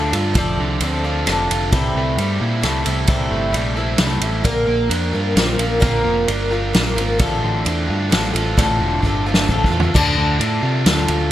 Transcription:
Already playing: D2 D3 A3 D4 F4 A4 D5
0.12 G2 F4 A4 D5, ride
0.34 F1 F3 A3 C4 A4 D5, kick, ride
0.57 C2 D3
0.80 D2 A3 C4 A4 D5, ride
1.04 C4 F4 A4 D5
1.26 F1 D3 A3 C4 A4 D5, cross-stick, ride
1.50 F1 F4, ride
1.72 C2 C3 E3 G3 C4 E4 A4, kick, ride
1.94 C2 A3
2.17 G2 G3 C4 E4 A4, ride
2.40 A#2 E4
2.62 C2 G3 A3 C4 E4 A4, cross-stick, ride
2.84 C2 G3 C4 E4 A4, ride
3.07 C2 C3 E3 G3 C4 E4 A4, kick, ride
3.30 G1 A3
3.52 A#1 G3 C4, ride
3.56 E4 A4
3.76 G3 C4 E4 A4
3.97 C2 G3 A3 C4, snare, ride
4.01 E4 A4
4.21 A1 G3 C4 E4 A4, ride
4.44 A#1 A#2 D3 A#3 C4 F4 A#4, kick, ride
4.67 A#1 A#3
4.89 F2 A#3 C4 D4 F4 A#4, ride
5.12 G2 A#3 C4 F4 A#4
5.36 A#1 A#3 C4 F4 A#4, snare, ride
5.58 A#1 A#3 C4 F4 A#4, ride
5.80 A#1 A#2 D3 A#3 C4 F4 A#4, kick, ride
6.05 F1 A#3
6.28 G1 A#3 C4 D4 F4 A#4, ride
6.50 A#3 C4 F4 A#4
6.73 A#1 A#3 C4 F4 A#4, snare, ride
6.96 G#1 C4 F4 A#4, ride
7.00 A#3
7.19 A1 A2 D3 A3 C4 F4 A4, kick, ride
7.43 A1 D3
7.65 E2 A3 C4 D4 F4 A4, ride
7.88 G2 F4
8.10 A1 D3 A3 C4 F4 A4, snare, ride
8.34 A1 A3 C4 F4 A4, ride
8.57 A1 A2 D3 A3 C4 F4 A4, kick, ride
8.80 E1 D3
9.02 G1 A3 C4 D4 F4, kick
9.06 A4
9.26 A3 C4 F4 A4
9.34 snare
9.48 A1 D3 A3 C4 F4 A4, kick
9.64 kick
9.71 E2 A3 C4 F4 A4
9.80 floor tom
9.94 D2 D3 A3 D4 F4 A4, kick, crash
10.17 D2 D3
10.38 A2 A3 D4 F4, ride
10.43 A4
10.61 C3 F4
10.84 D2 D3 A3 D4 F4, snare, ride
10.88 A4
11.08 D2 F4, ride

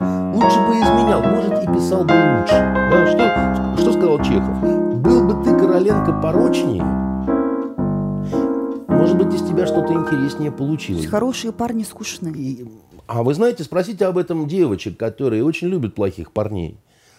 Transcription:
Already playing: F#2
0.41 F#3 G#3 A#3 E4 C#5 E5 A#5
0.82 C#2 C#5 E5 G#5
1.07 E5
1.23 F#3 G#3 A#3 E4 E5
1.51 D#5
1.67 F2
2.08 F3 G#3 D#4 G#4 C5 F5
2.49 C2 G#4 C5 D#5
2.75 C5
2.92 F3 G#3 D#4 C5
3.06 D#5
3.19 G#4 C5 F5
3.35 C2
3.77 F3 G#3 D#4
4.19 C2
4.62 F3 G#3 D#4
5.04 C#2 F3
5.46 F3 C4 C#4 D#4
5.89 G#1
6.34 F3 C4 C#4 D#4
6.79 C2
7.27 A#3 C4 C#4 E4
7.78 G1
8.32 A#3 C4 C#4 E4
8.89 F2 F3 G#3 D#4
9.50 G4
9.57 A#4
9.65 D#5
9.74 G5
9.84 A#5
9.95 D#6
10.07 G6

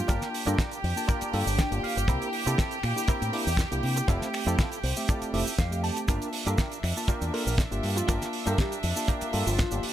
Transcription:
Already playing: F4 G4 G5
0.08 G1 A#3 D4 F4 G4 A#4 A5, kick, closed hi-hat, cabasa
0.22 snare, closed hi-hat, cabasa
0.34 open hi-hat
0.46 G2 A#3 D4 F4 G4 A4 A#4, closed hi-hat, cabasa
0.58 kick, snare, closed hi-hat, cabasa
0.71 closed hi-hat, cabasa
0.84 F2, open hi-hat
0.96 A#3 D4 F4 A5, cabasa
1.08 D4 F4 G4 A#4, kick, closed hi-hat, cabasa
1.21 muted fingered electric bass stroke, closed hi-hat, cabasa
1.33 G2 A#3 D4 F4 A4, open hi-hat
1.47 G1, cabasa
1.59 G5, kick, snare, closed hi-hat, cabasa
1.71 G1 A#3 D4 F4 G4, closed hi-hat, cabasa
1.83 F5, muted fingered electric bass stroke, open hi-hat
1.96 G1, muted clean electric guitar stroke, closed hi-hat, cabasa
2.08 C2 A#3 C4 D4 E4 G4 A#4, kick, closed hi-hat, cabasa
2.22 closed hi-hat, cabasa
2.33 open hi-hat
2.46 C3 A#3 C4 D4 E4 G4 A4, closed hi-hat, cabasa
2.58 kick, snare, closed hi-hat, cabasa
2.71 closed hi-hat, cabasa
2.83 A#2, finger snap, open hi-hat
2.96 A#3 D4 E4 G4, cabasa
3.08 C4 E4 G4 A#4, finger snap, muted fingered electric bass stroke, kick, closed hi-hat, cabasa
3.22 A2, closed hi-hat, cabasa
3.33 A#3 D4 E4 G4, open hi-hat
3.47 E2, cabasa
3.57 kick, snare, closed hi-hat, cabasa
3.71 C2 A#3 D4 E4 G4, closed hi-hat, cabasa
3.83 C3, open hi-hat
3.96 muted clean electric guitar stroke, closed hi-hat, cabasa
4.08 F1 A3 C4 E4 F4 G4 A4 E5, kick, closed hi-hat, cabasa
4.21 snare, closed hi-hat, cabasa
4.34 finger snap, open hi-hat
4.46 F2 A3 C4 E4 F4 G4 A4, closed hi-hat, cabasa
4.59 kick, snare, closed hi-hat, cabasa
4.72 closed hi-hat, cabasa
4.83 C2 C5, open hi-hat
4.96 A3 C4 G4 E5, cabasa
5.08 C4 E4 F4 A4 D5, kick, closed hi-hat, cabasa
5.22 muted fingered electric bass stroke, closed hi-hat, cabasa
5.33 F1 A3 C4 E4 G4 E5, open hi-hat
5.47 muted fingered electric bass stroke, cabasa
5.58 F2 F5, kick, snare, closed hi-hat, cabasa
5.71 A3 C4 G4, closed hi-hat, cabasa
5.84 A5, open hi-hat
5.96 muted clean electric guitar stroke, closed hi-hat, cabasa
6.08 G1 A#3 D4 F4 G4 A#4 E5 A5, kick, closed hi-hat, cabasa
6.22 closed hi-hat, cabasa
6.33 open hi-hat
6.46 G2 A#3 D4 F4 G4 A4 A#4, closed hi-hat, cabasa
6.58 kick, snare, closed hi-hat, cabasa
6.72 closed hi-hat, cabasa
6.83 F2, finger snap, open hi-hat
6.96 A#3 D4 F4 A5, cabasa
7.08 D4 F4 G4 A#4, finger snap, muted fingered electric bass stroke, kick, closed hi-hat, cabasa
7.21 E2, closed hi-hat, cabasa
7.33 A#3 D4 F4 A4 A#4, open hi-hat
7.47 A#1 A#4, cabasa
7.58 kick, snare, closed hi-hat, cabasa
7.71 G1 A#3 D4 F4 G4, closed hi-hat, cabasa
7.83 G2, open hi-hat
7.96 F4, muted clean electric guitar stroke, closed hi-hat, cabasa
8.08 G1 A#3 D4 F4 G4 A#4 A5, kick, closed hi-hat, cabasa
8.22 snare, closed hi-hat, cabasa
8.33 open hi-hat
8.46 G2 A#3 D4 F4 G4 A4 A#4, closed hi-hat, cabasa
8.58 G4, kick, snare, closed hi-hat, cabasa
8.72 closed hi-hat, cabasa
8.83 F2, open hi-hat
8.96 A#3 D4 F4 A5, cabasa
9.08 D4 F4 G4 A#4, kick, closed hi-hat, cabasa
9.21 muted fingered electric bass stroke, closed hi-hat, cabasa
9.33 G2 A#3 D4 F4 A4, open hi-hat
9.47 G1 F4, cabasa
9.59 kick, snare, closed hi-hat, cabasa
9.71 G1 A#3 D4 F4 G4, closed hi-hat, cabasa
9.83 open hi-hat

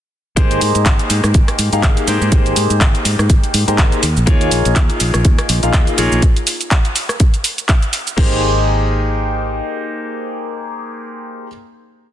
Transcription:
0.36 G#1 A#3 D#4 G4 G#4 C5, kick, closed hi-hat, cabasa
0.51 closed hi-hat, cabasa
0.61 G#2, open hi-hat, cabasa
0.75 G#2, closed hi-hat, cabasa
0.86 G#1, kick, clap, closed hi-hat, cabasa
0.99 closed hi-hat, cabasa
1.10 G#2, open hi-hat, cabasa
1.24 G#2, cross-stick, cabasa
1.34 G#1, kick, closed hi-hat, cabasa
1.48 cross-stick, closed hi-hat, cabasa
1.59 G#2, open hi-hat, cabasa
1.73 G#2 A#3 D#4 G4 G#4 F5, closed hi-hat, cabasa
1.83 G#1, kick, clap, closed hi-hat, cabasa
1.97 closed hi-hat, cabasa
2.07 G#2 A#3 D#4 G4 G#4 C5, open hi-hat, cabasa
2.21 G#2, cabasa
2.32 G#1 G4 G#4, kick, closed hi-hat, cabasa
2.46 closed hi-hat, cabasa
2.56 G#2, open hi-hat, cabasa
2.70 G#2, closed hi-hat, cabasa
2.81 G#1, kick, clap, closed hi-hat, cabasa
2.95 closed hi-hat, cabasa
3.05 G#2, open hi-hat, cabasa
3.19 G#2, cross-stick, cabasa
3.30 G#1, kick, closed hi-hat, cabasa
3.44 muted fingered electric bass stroke, closed hi-hat, cabasa
3.54 G#2, open hi-hat, cabasa
3.67 G#2 A#3 D#4 G4 G#4 C5, closed hi-hat, cabasa
3.78 G#1, kick, clap, closed hi-hat, cabasa
3.92 closed hi-hat, cabasa
4.03 D#2, open hi-hat, cabasa
4.17 A#1, cabasa
4.26 D#2 A#3 D#4 F4 G#4 C#5, kick, closed hi-hat, cabasa
4.41 closed hi-hat, cabasa
4.51 A#1, open hi-hat, cabasa
4.65 A#1, closed hi-hat, cabasa
4.76 kick, clap, closed hi-hat, cabasa
4.90 closed hi-hat, cabasa
5.00 A#1, open hi-hat, cabasa
5.14 A#1, cross-stick, cabasa
5.25 D#2, kick, closed hi-hat, cabasa
5.38 cross-stick, closed hi-hat, cabasa
5.49 A#1, open hi-hat, cabasa
5.63 A#1 A#3 D#4 F4 G#4 F5, closed hi-hat, cabasa
5.73 kick, clap, closed hi-hat, cabasa
5.87 closed hi-hat, cabasa
5.98 A#1 A#3 D#4 F4 G#4 C#5, open hi-hat, cabasa
6.12 A#1, cabasa
6.22 kick, closed hi-hat, cabasa
6.36 closed hi-hat, cabasa
6.47 open hi-hat, cabasa
6.61 closed hi-hat, cabasa
6.71 kick, clap, closed hi-hat, cabasa
6.85 closed hi-hat, cabasa
6.96 open hi-hat, cabasa
7.09 cross-stick, cabasa
7.20 kick, closed hi-hat, cabasa
7.34 closed hi-hat, cabasa
7.44 open hi-hat, cabasa
7.58 closed hi-hat, cabasa
7.69 kick, clap, closed hi-hat, cabasa
7.83 closed hi-hat, cabasa
7.93 open hi-hat, cabasa
8.07 cabasa
8.17 G#1 A#3 D#4 G4 G#4 C5, kick, crash

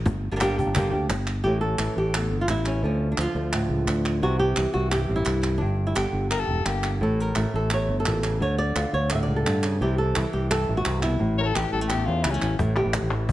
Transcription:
0.06 G1, muted nylon-string guitar stroke, cajon bass, cajon slap
0.31 G1 G3 A#3 D4 G4
0.36 G3 A#3 D4 G4
0.40 D3 G3 A#3 D4 G4, cajon slap, clap
0.58 A#3 D4 G4, cajon bass
0.66 G1
0.74 D3 G3 A#3 D4 G4, cajon bass, clap
0.91 D2 A#3 D4 G4
1.09 G1, muted nylon-string guitar stroke, cajon slap, clap
1.27 clap
1.44 A1 A2 E3 A3 C#4 G4
1.61 A4
1.79 A1 E3, clap
1.96 A1 G4
2.14 E2 A4, clap
2.31 G1
2.41 F4
2.48 A1 E4, clap
2.66 C#4, clap
2.83 D2 D3 F3 A3 C#4
3.12 D4
3.17 D2 F3 F4, clap
3.35 D2 A3
3.53 A2, clap
3.69 C#2
3.87 D2, clap
4.05 clap
4.22 C2 C3 E3 G3 C4 F#4
4.39 G4
4.56 C2 E3, clap
4.74 C2 F#4
4.91 G2 G4, clap
5.09 A1 C4
5.16 E4
5.25 C2 D4, clap
5.41 C4, clap
5.58 G1 G2 D4
5.87 E4
5.95 G1 D3 G4, clap
6.13 G1
6.30 G2 A#4, clap
6.40 A4
6.48 E1
6.65 G1 A#3 G4, clap
6.83 D4, clap
7.01 A1 A2 A4
7.20 A#4
7.35 A1 A3, clap
7.54 A1 A4
7.70 E2 C#5, clap
7.88 G1
8.00 A4
8.05 A1 A#2, clap
8.23 C#3, clap
8.40 D2 D3 C#5
8.58 D5
8.76 D2 F4, clap
8.93 D2 C#5
9.10 A2 D5, clap
9.15 E5
9.23 D5
9.28 C#2
9.36 A4
9.47 G2 D3, clap
9.63 C#3, clap
9.81 C2 C3 E3 G3 E4 G4
9.98 A4
10.16 C2 E3, clap
10.33 C2 G4
10.50 G2 A4, clap
10.69 A1 E4
10.77 F#4
10.85 C2 C3, clap
11.02 B2 E4, clap
11.19 A1 A2
11.38 A3 A#4 C#5
11.43 A4 C#5
11.55 A1 E3 G4, clap
11.72 A1 G3 A4
11.81 A3
11.88 E2 G4, clap
12.06 E2 C#4 F4
12.23 C#2 G3 E4, clap
12.31 A3 C#4
12.42 A1 C#4, clap
12.59 A1 A2 E4, cajon bass, cajon slap
12.76 E3 G4, cajon slap
12.85 A1
12.93 cajon slap, clap
13.02 A1
13.12 E3
13.29 cajon bass

